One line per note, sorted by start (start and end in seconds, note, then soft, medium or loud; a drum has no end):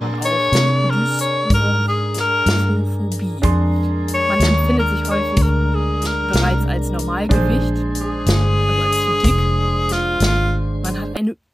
0.00 0.50 A#2 medium
0.00 3.39 D4 medium
0.00 3.38 G#4 medium
0.00 3.40 G#4 soft
0.00 3.39 A#4 medium
0.00 3.40 C6 medium
0.22 0.92 C#5 medium
0.22 closed hi-hat medium
0.52 1.47 C3 medium
0.52 snare medium
0.52 closed hi-hat medium
0.90 1.19 A#4 medium
1.19 1.51 C#5 medium
1.19 closed hi-hat soft
1.50 2.44 G#2 medium
1.50 1.83 A#4 medium
1.50 kick loud
1.50 closed hi-hat medium
1.88 2.17 G#4 medium
2.14 snare soft
2.14 closed hi-hat medium
2.21 2.80 A#4 medium
2.46 3.40 G2 medium
2.46 snare medium
2.46 closed hi-hat medium
3.11 closed hi-hat medium
3.42 4.38 F2 medium
3.42 7.27 G#3 medium
3.42 7.26 D4 medium
3.42 7.26 G#4 medium
3.42 7.27 A#4 medium
3.42 7.27 C6 medium
3.42 kick medium
3.42 closed hi-hat medium
4.08 closed hi-hat medium
4.14 4.74 C#5 medium
4.40 5.34 D#2 medium
4.40 snare medium
4.40 closed hi-hat medium
4.79 5.07 A#4 medium
5.05 closed hi-hat medium
5.11 5.44 C#5 medium
5.37 6.31 D2 medium
5.37 kick loud
5.37 closed hi-hat medium
5.42 5.76 A#4 medium
5.75 6.08 G#4 medium
6.02 snare soft
6.02 closed hi-hat medium
6.07 6.67 A#4 medium
6.33 7.28 C2 medium
6.33 snare loud
6.33 closed hi-hat medium
6.99 closed hi-hat medium
7.29 8.25 A#1 medium
7.29 7.62 D#3 medium
7.29 7.63 A3 medium
7.29 11.13 D4 medium
7.29 11.14 G#4 soft
7.29 7.61 C5 medium
7.29 11.15 C5 medium
7.29 kick loud
7.29 closed hi-hat medium
7.61 11.13 G#3 medium
7.61 11.13 D4 medium
7.61 11.14 C5 medium
7.95 closed hi-hat medium
8.01 9.94 G#4 medium
8.26 9.21 G1 medium
8.26 snare medium
8.26 closed hi-hat medium
8.92 closed hi-hat medium
9.24 10.18 F1 medium
9.24 kick loud
9.24 closed hi-hat medium
9.89 10.22 F4 medium
9.89 snare soft
9.89 closed hi-hat medium
10.20 11.14 G#1 medium
10.20 snare medium
10.20 closed hi-hat medium
10.26 10.55 F4 medium
10.84 closed hi-hat medium